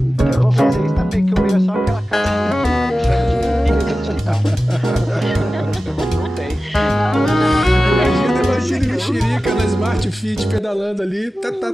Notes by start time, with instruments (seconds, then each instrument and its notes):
Already playing: upright bass C3
0.18 upright bass C#3, grand piano A#3 D#4 G#4 C#5, closed hi-hat
0.32 upright bass B2, closed hi-hat
0.58 upright bass C#3, grand piano G#3 C#4 F#4 B4, closed hi-hat
0.72 upright bass D#3, closed hi-hat
0.96 upright bass F3
1.11 upright bass F#3, closed hi-hat
1.36 grand piano G#3 C#4 F#4 B4, upright bass G#3
1.49 upright bass F#3, closed hi-hat
1.74 grand piano G#3 C#4 F#4 B4
1.86 upright bass G#2, ride
2.11 trombone G#2, tenor saxophone G#3, muted upright bass stroke
2.24 upright bass F#2, hi-hat pedal, ride
2.51 trombone C#3, tenor saxophone C#4, ride
2.64 upright bass D#2, trombone B2, tenor saxophone B3, hi-hat pedal, ride
2.89 trombone A#2, tenor saxophone A#3
3.03 upright bass B1, ride
3.28 kick
3.41 upright bass C#2, hi-hat pedal, ride
3.67 grand piano G#3 C#4 F#4 A#4, kick, ride
3.79 upright bass D#2, ride
4.17 upright bass G#2, ride
4.32 snare
4.44 snare
4.57 upright bass B2, hi-hat pedal, ride
4.69 snare
4.83 grand piano G#3 C#4 F#4 A#4, snare
4.95 upright bass A#2, hi-hat pedal, ride
5.21 grand piano G#3 C#4 F#4 A#4, ride
5.35 upright bass G#2, ride
5.73 upright bass F#2, hi-hat pedal, ride
5.86 upright bass D#2
5.98 upright bass B1, grand piano B3 F4 F#4 G#4, snare
6.11 upright bass F2, hi-hat pedal, ride
6.36 ride
6.50 upright bass D#2, ride
6.75 trombone G#2, tenor saxophone G#3, kick, ride
6.88 upright bass G#1, hi-hat pedal
7.13 trombone C#3, grand piano G#3 C#4 F#4 A#4, tenor saxophone C#4, ride
7.25 upright bass A#1, trombone D#3, tenor saxophone D#4, hi-hat pedal, ride
7.52 kick, ride
7.64 upright bass B1, trombone F#3, tenor saxophone F#4, ride
7.90 grand piano F#3 B3 F4 G#4
8.03 upright bass D#2, trombone C#3, tenor saxophone C#4, ride
8.28 trombone B2, tenor saxophone B3
8.43 upright bass F#2, hi-hat pedal, ride
8.69 ride
8.81 upright bass G#2, ride
9.20 upright bass A#2, hi-hat pedal, ride
9.45 grand piano F#3 B3 F4 G#4, muted upright bass stroke, snare, ride
9.58 upright bass F#2, hi-hat pedal, ride
9.85 ride
9.97 upright bass G#2, ride
10.36 upright bass G2, grand piano G#3 C#4 F#4 A#4, hi-hat pedal, ride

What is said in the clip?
Eu vou fazer isso também, que o meu é só aquela caixinha de, como chama, de TV digital. Não tem. Vamos, todo mundo pra Imagina, imagina o mexerica na Smart Fit pedalando ali, tá, tá,